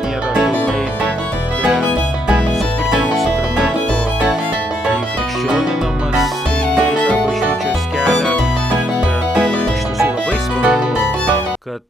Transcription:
Already playing: five-string banjo E4
0.03 upright bass A1, steel-string acoustic guitar A2, five-string banjo C#4
0.22 five-string banjo A4
0.34 steel-string acoustic guitar E3 A3 C#4 E4, mandolin A3 E4 C#5 A5, five-string banjo E4
0.53 five-string banjo A3, steel-string acoustic guitar C#4 E4, fiddle D5
0.67 upright bass G#1, steel-string acoustic guitar G#2, five-string banjo E3, fiddle C#5
0.86 five-string banjo A3, fiddle D5
1.00 upright bass F#1, steel-string acoustic guitar F#2, five-string banjo E3, mandolin A3 E4 C#5 A5, fiddle E5
1.17 five-string banjo E4, fiddle C#5
1.32 upright bass E1, steel-string acoustic guitar E2, five-string banjo E4, fiddle D5
1.50 five-string banjo B3, fiddle E5
1.63 upright bass D2, steel-string acoustic guitar E3 G#3 B3 E4, mandolin B3 E4 B4 G#5, five-string banjo E4, fiddle F#5
1.82 five-string banjo B3, fiddle G#5
1.96 upright bass C#2, steel-string acoustic guitar B2, five-string banjo E4, fiddle G#5
2.14 five-string banjo B3, fiddle B4
2.27 upright bass B1, steel-string acoustic guitar E3 G#3 B3 E4, mandolin B3 E4 B4 G#5, five-string banjo E4, fiddle E5
2.47 five-string banjo E4, fiddle G#5
2.60 upright bass A1, steel-string acoustic guitar A2, five-string banjo E4, fiddle A5
2.78 five-string banjo A3, fiddle B5
2.91 steel-string acoustic guitar E3 A3 C#4 E4, mandolin A3 E4 C#5 A5, five-string banjo A4, fiddle G#5
3.11 five-string banjo A3, fiddle F#5
3.24 upright bass E1, steel-string acoustic guitar E2, five-string banjo E4, fiddle E5
3.44 five-string banjo A3
3.56 steel-string acoustic guitar E3 A3 C#4 E4, mandolin A3 E4 C#5 A5, five-string banjo C#4
3.74 steel-string acoustic guitar C#4 E4, five-string banjo E4, fiddle G#5
3.88 upright bass A1, steel-string acoustic guitar A2, five-string banjo E4, fiddle A5
4.07 five-string banjo A3, fiddle G#5
4.20 steel-string acoustic guitar E3 A3 C#4 E4, mandolin A3 E4 C#5 A5, five-string banjo A4, fiddle F#5
4.38 five-string banjo A3, fiddle F5
4.52 upright bass E2, steel-string acoustic guitar G#2, five-string banjo A4, fiddle E5
4.71 five-string banjo E4, fiddle A4
4.84 steel-string acoustic guitar A2, mandolin A3 E4 C#5 A5, five-string banjo C#4, fiddle C#5
5.03 five-string banjo A3, fiddle E5
5.16 upright bass B1, steel-string acoustic guitar B2, five-string banjo B3, fiddle D#5
5.35 five-string banjo F#4
5.48 steel-string acoustic guitar B2 D#3 C#4 F#4, mandolin C#4 F#4 D#5 B5, five-string banjo C#4
5.67 five-string banjo B3
5.81 upright bass F#1, steel-string acoustic guitar B2, five-string banjo F#4
5.99 five-string banjo B3
6.13 steel-string acoustic guitar C#3, mandolin C#4 F#4 D#5 B5, five-string banjo A4, fiddle B5
6.31 five-string banjo F#4, fiddle G#5
6.45 upright bass D2, steel-string acoustic guitar D3, five-string banjo A3, fiddle A5
6.64 fiddle F#5
6.76 steel-string acoustic guitar D3 A3 D4 F#4, mandolin A3 F#4 D5 F#5, five-string banjo F#4, fiddle G#5
6.95 five-string banjo A4, fiddle E5
7.10 upright bass A1, steel-string acoustic guitar G#3, five-string banjo A3, fiddle F#5
7.28 five-string banjo F#4, fiddle A4
7.41 steel-string acoustic guitar F#2, mandolin A3 F#4 D5 F#5, five-string banjo A4, fiddle D5
7.60 five-string banjo A3, fiddle F#5
7.74 upright bass E2, steel-string acoustic guitar E2, five-string banjo B3, fiddle G#5
7.91 five-string banjo E4, fiddle B5
8.06 steel-string acoustic guitar E3 G#3 B3 E4, mandolin B3 E4 B4 G#5, five-string banjo E4, fiddle D6
8.24 five-string banjo B3, steel-string acoustic guitar B3 E4, fiddle C#6
8.38 upright bass B1, steel-string acoustic guitar B2, five-string banjo E4, fiddle B5
8.56 five-string banjo B3, fiddle A5
8.70 steel-string acoustic guitar E3 G#3 B3 E4, mandolin B3 E4 B4 G#5, five-string banjo E4, fiddle G#5
8.89 five-string banjo E4, fiddle F#5
9.03 upright bass E2, steel-string acoustic guitar E2, five-string banjo B3, fiddle G#5
9.21 five-string banjo E4, fiddle F#5
9.35 steel-string acoustic guitar E3 G#3 B3 E4, mandolin B3 E4 B4 G#5, five-string banjo E4, fiddle E5
9.53 five-string banjo B3, fiddle D5
9.67 upright bass B1, steel-string acoustic guitar G#2, five-string banjo E4, fiddle E5
9.85 five-string banjo B3, fiddle G#4
9.98 steel-string acoustic guitar A2, mandolin B3 E4 B4 G#5, five-string banjo E4, fiddle B4
10.17 five-string banjo E4, fiddle E5
10.31 upright bass B1, steel-string acoustic guitar B2, five-string banjo F#4, fiddle D5
10.49 five-string banjo B3, fiddle B4
10.63 steel-string acoustic guitar D3 B3 D4 F#4, mandolin B3 F#4 D5 F#5, five-string banjo A4
10.82 five-string banjo B3
10.95 upright bass C#2, steel-string acoustic guitar G#2, five-string banjo A4, fiddle B5
11.14 five-string banjo F#4, fiddle A5
11.27 upright bass D2, steel-string acoustic guitar F#2, mandolin B3 F#4 D5 F#5, five-string banjo D4, fiddle G#5
11.46 five-string banjo B3, fiddle F#5

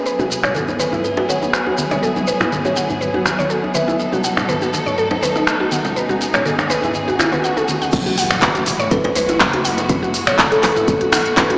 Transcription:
Already playing: string section A3 B3
0.06 string section F#3 E4 G#4, synth pluck B4, closed hi-hat, shekere
0.19 synth pluck F#4, closed hi-hat, djembe tone, low conga, shekere
0.30 open hi-hat, shekere
0.43 synth pluck C#5, finger snap, mid tom, djembe tone, low conga, shekere
0.55 synth pluck A4, closed hi-hat, high conga, shekere
0.68 closed hi-hat, djembe tone, shekere
0.79 synth pluck B4, open hi-hat, djembe slap, high conga, shekere
0.92 synth pluck E4, mid tom, djembe tone, shekere
1.04 kalimba B4, closed hi-hat, shekere
1.17 synth pluck F#4, kalimba B4, closed hi-hat, djembe slap, djembe tone
1.29 kalimba C#5, synth pluck F#5, open hi-hat, djembe slap, high conga, shekere
1.42 closed hi-hat, djembe tone, shekere
1.53 synth pluck B4, finger snap, closed hi-hat, shekere
1.67 synth pluck F#4, djembe tone
1.78 open hi-hat, high conga, shekere
1.91 synth pluck C#5, closed hi-hat, djembe slap, high conga, djembe tone, low conga, shekere
2.03 synth pluck A4, closed hi-hat, shekere
2.16 closed hi-hat, djembe tone, low conga, shekere
2.27 synth pluck B4, open hi-hat, shekere
2.41 synth pluck E4, finger snap, mid tom, djembe tone, low conga, shekere
2.52 closed hi-hat, high conga, shekere
2.65 synth pluck F#4, kalimba C#5, closed hi-hat, djembe tone, shekere
2.76 synth pluck F#5, open hi-hat, djembe slap, high conga, shekere
2.90 mid tom, djembe tone, shekere
3.01 synth pluck B4, closed hi-hat, high conga, shekere
3.14 synth pluck F#4, closed hi-hat, djembe tone
3.26 finger snap, open hi-hat, djembe slap, high conga, shekere
3.39 synth pluck C#5, closed hi-hat, high conga, djembe tone, shekere
3.50 synth pluck A4, closed hi-hat, shekere
3.64 djembe tone
3.74 synth pluck B4, kalimba E5, open hi-hat, high conga, shekere
3.88 synth pluck E4, open hi-hat, djembe tone, shekere
3.99 string section A3 D#4 A4, closed hi-hat, shekere
4.13 synth pluck F#4, closed hi-hat, djembe tone, low conga, shekere
4.24 synth pluck F#5, open hi-hat, shekere
4.37 finger snap, mid tom, djembe tone, low conga, shekere
4.49 synth pluck B4, closed hi-hat, high conga, shekere
4.61 synth pluck F#4, closed hi-hat, djembe tone, shekere
4.73 open hi-hat, djembe slap, high conga, shekere
4.86 synth pluck C#5, mid tom, djembe tone, shekere
4.98 synth pluck A4, closed hi-hat, shekere
5.11 closed hi-hat, djembe slap, djembe tone
5.22 synth pluck B4, open hi-hat, djembe slap, high conga, shekere
5.36 synth pluck D#4, closed hi-hat, djembe tone, shekere
5.47 finger snap, closed hi-hat, shekere
5.60 synth pluck F#4, djembe tone
5.72 synth pluck F#5, open hi-hat, high conga, shekere
5.85 closed hi-hat, djembe slap, high conga, djembe tone, low conga, shekere
5.96 string section C#3 G#4, synth pluck B4, closed hi-hat, shekere
6.09 synth pluck F#4, closed hi-hat, djembe tone, low conga, shekere
6.21 open hi-hat, shekere
6.34 synth pluck C#5, finger snap, closed hi-hat, mid tom, djembe tone, low conga, shekere
6.45 synth pluck A4, closed hi-hat, high conga, shekere
6.58 finger snap, closed hi-hat, djembe tone, shekere
6.70 synth pluck B4, open hi-hat, djembe slap, high conga, shekere
6.83 synth pluck E4, closed hi-hat, mid tom, djembe tone, shekere
6.94 closed hi-hat, swell, high conga, shekere
7.08 synth pluck F#4, closed hi-hat, djembe tone, shekere
7.19 synth pluck E4, finger snap, open hi-hat, djembe slap, high conga, shekere
7.32 synth pluck B4, closed hi-hat, djembe tone, high conga, shekere
7.44 synth pluck F#5, closed hi-hat, shekere
7.57 synth pluck A4, closed hi-hat, djembe tone, shekere
7.68 open hi-hat, high conga, shekere
7.82 synth pluck F#5, open hi-hat, djembe tone, shekere
7.93 detuned saw bass F#1, string section E3 G#3 A3 B3 F#4, kick, closed hi-hat, crash, impact, shekere
8.06 synth pluck F#4, shekere
8.18 synth pluck F#5, open hi-hat, shekere
8.30 finger snap, mid tom, shekere
8.42 synth pluck B4, kick, clap, closed hi-hat, shekere
8.55 synth pluck F#4, closed hi-hat, shekere
8.66 detuned saw bass E1, open hi-hat, djembe slap, shekere
8.79 synth pluck C#5, mid tom, shekere
8.91 synth pluck A4, kalimba B4, kick, closed hi-hat, djembe tone, shekere
9.04 kalimba B4, closed hi-hat, djembe slap
9.15 detuned saw bass B1, synth pluck B4, open hi-hat, djembe slap, shekere
9.29 synth pluck E4, closed hi-hat, djembe tone, shekere
9.40 detuned saw bass F#1, finger snap, kick, clap, closed hi-hat, shekere
9.53 synth pluck F#4, closed hi-hat, djembe tone
9.65 synth pluck F#5, open hi-hat, shekere
9.78 closed hi-hat, djembe slap, shekere
9.89 synth pluck B4, kick, closed hi-hat, shekere
10.03 synth pluck F#4, shekere
10.14 open hi-hat, shekere
10.27 synth pluck C#5, finger snap, mid tom, shekere
10.39 synth pluck A4, kick, clap, closed hi-hat, shekere
10.52 kalimba A4, closed hi-hat, shekere
10.63 detuned saw bass E1, synth pluck B4, kick, clap, open hi-hat, djembe slap, djembe tone, shekere
10.76 synth pluck E4, mid tom, shekere
10.88 kick, closed hi-hat, shekere
11.01 synth pluck F#4, closed hi-hat
11.12 detuned saw bass A1, synth pluck F#5, finger snap, open hi-hat, djembe slap, djembe tone, shekere
11.26 closed hi-hat, shekere
11.37 kalimba E4, synth pluck B4, kick, clap, closed hi-hat, shekere
11.50 kalimba E4, synth pluck F#4, closed hi-hat

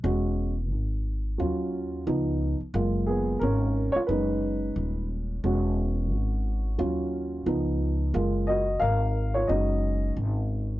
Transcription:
0.03 upright bass E1, upright piano G#3 C#4 F#4
0.71 upright bass G#1
1.38 upright bass D#2, upright piano F#3 C#4 F4
2.06 upright bass C#2, upright piano F3 B3 D#4
2.60 muted upright bass stroke
2.74 upright bass F#1, upright piano G#3 A#3 F4
3.07 upright piano B3 G#4
3.39 upright bass G#1, upright piano C#4 A#4
3.92 upright piano F4 C#5, muted upright bass stroke
4.07 upright bass F#1, upright piano G#3 C#4 D#4 B4
4.76 upright bass D#1
5.44 upright bass E1, upright piano G#3 C#4 F#4
6.12 upright bass G#1
6.78 upright bass D#2, upright piano F#3 C#4 F4
7.46 upright bass C#2, upright piano F3 B3 D#4
8.14 upright bass F#1, upright piano G#3 A#3 F4
8.47 upright piano F#4 D#5
8.80 upright bass G#1, upright piano A#4 F5
9.34 upright piano F4 C#5
9.47 upright bass F#1, upright piano G#3 C#4 D#4 F#4 D#5
10.17 upright bass G#1

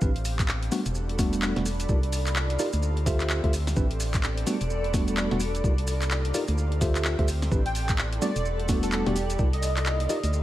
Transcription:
0.01 fm bass A1, analog synth pad B3 C4 D4 G4, tine electric piano C4 D4 E4 G4 B4, ambient pad A4, kick, maracas
0.16 closed hi-hat
0.21 ambient pad D5
0.25 open hi-hat, maracas
0.35 ambient pad B5
0.39 kick, clap, closed hi-hat, maracas
0.48 clap, maracas
0.63 closed hi-hat
0.72 analog synth pad G3 A3 F#4, tine electric piano G3 A3 B3 D4 F#4, snare, open hi-hat, maracas
0.86 fm bass E1, closed hi-hat, maracas
0.95 maracas
1.09 closed hi-hat
1.19 tine electric piano G3 A3 B3 D4 F#4, kick, snare, open hi-hat, maracas
1.33 closed hi-hat, maracas
1.42 clap, maracas
1.56 fm bass E1, tine electric piano G3 A3 B3 D4 F#4, snare, closed hi-hat
1.66 open hi-hat, maracas
1.80 closed hi-hat, maracas
1.89 fm bass C2, analog synth pad A#3 D#4 F4, tine electric piano D#4 F4 G4 A#4 D5, ambient pad G4, kick, maracas
2.03 closed hi-hat
2.12 open hi-hat, maracas
2.27 clap, closed hi-hat, maracas
2.36 clap, maracas
2.50 closed hi-hat
2.59 tine electric piano D#4 F4 G4 A#4 D5, open hi-hat, maracas
2.73 fm bass D2, closed hi-hat, maracas
2.83 analog synth pad C4 G4 E5, ambient pad A4, maracas
2.97 closed hi-hat
3.06 tine electric piano F4 G4 A4 C5 E5, ambient pad D5, kick, snare, open hi-hat, maracas
3.20 clap, closed hi-hat, maracas
3.30 clap, maracas
3.44 fm bass D2, tine electric piano F4 G4 A4 C5 E5, kick, closed hi-hat
3.53 open hi-hat, maracas
3.67 snare, open hi-hat, maracas
3.76 fm bass A1, analog synth pad B3 D4 G4, tine electric piano C4 D4 E4 G4 B4, kick, maracas
3.91 closed hi-hat
4.00 open hi-hat, maracas
4.10 ambient pad B5, maracas
4.14 kick, clap, closed hi-hat
4.23 clap, maracas
4.38 closed hi-hat
4.47 analog synth pad G3 A3 D4 F#4, tine electric piano G3 A3 B3 D4 F#4, snare, open hi-hat, maracas
4.61 fm bass E1, closed hi-hat, maracas
4.70 maracas
4.84 closed hi-hat
4.94 tine electric piano G3 A3 B3 D4 F#4, kick, snare, open hi-hat, maracas
5.08 closed hi-hat, maracas
5.17 clap, maracas
5.31 fm bass E1, tine electric piano G3 A3 B3 D4 F#4, snare, closed hi-hat
5.40 open hi-hat, maracas
5.55 closed hi-hat, maracas
5.64 fm bass C2, analog synth pad A#3 D#4 F4, tine electric piano D#4 F4 G4 A#4 D5, ambient pad G4, kick, maracas
5.78 closed hi-hat
5.87 open hi-hat, maracas
6.02 clap, closed hi-hat, maracas
6.11 clap, maracas
6.25 closed hi-hat
6.34 tine electric piano D#4 F4 G4 A#4 D5, open hi-hat, maracas
6.48 fm bass D2, closed hi-hat, maracas
6.57 analog synth pad C4 G4 E5, ambient pad A4, maracas
6.66 ambient pad D5
6.72 ambient pad C6, closed hi-hat
6.81 tine electric piano F4 G4 A4 C5 E5, kick, snare, open hi-hat, maracas
6.95 clap, closed hi-hat, maracas
7.05 clap, maracas
7.19 fm bass D2, tine electric piano F4 G4 A4 C5 E5, kick, closed hi-hat
7.28 open hi-hat, maracas
7.42 snare, open hi-hat, maracas
7.52 fm bass A1, analog synth pad B3 E4, tine electric piano C4 D4 E4 G4 B4, kick, maracas
7.66 digital synth lead G5, closed hi-hat
7.75 digital synth lead G5, open hi-hat, maracas
7.89 kick, clap, closed hi-hat, maracas
7.98 clap, maracas
8.13 closed hi-hat
8.22 analog synth pad G3 A3 F#5, tine electric piano G3 A3 B3 D4 F#4, digital synth lead D5, snare, open hi-hat, maracas
8.36 fm bass E1, closed hi-hat, maracas
8.45 maracas
8.60 closed hi-hat
8.69 tine electric piano G3 A3 B3 D4 F#4, kick, snare, open hi-hat, maracas
8.83 digital synth lead A4, closed hi-hat, maracas
8.92 digital synth lead A4, clap, maracas
9.06 fm bass E1, tine electric piano G3 A3 B3 D4 F#4, digital synth lead G4, snare, closed hi-hat
9.16 open hi-hat, maracas
9.30 closed hi-hat, maracas
9.39 fm bass C2, analog synth pad A#3 D#4 F4, tine electric piano D#4 F4 G4 A#4 D5, ambient pad G4, kick, maracas
9.53 digital synth lead D#5, closed hi-hat
9.63 open hi-hat, maracas
9.77 clap, closed hi-hat, maracas
9.86 clap, maracas
10.00 closed hi-hat
10.09 tine electric piano D#4 F4 G4 A#4 D5, digital synth lead D#5, open hi-hat, maracas
10.24 fm bass D2, digital synth lead D#5, closed hi-hat, maracas
10.33 analog synth pad C4 G4 E5, maracas

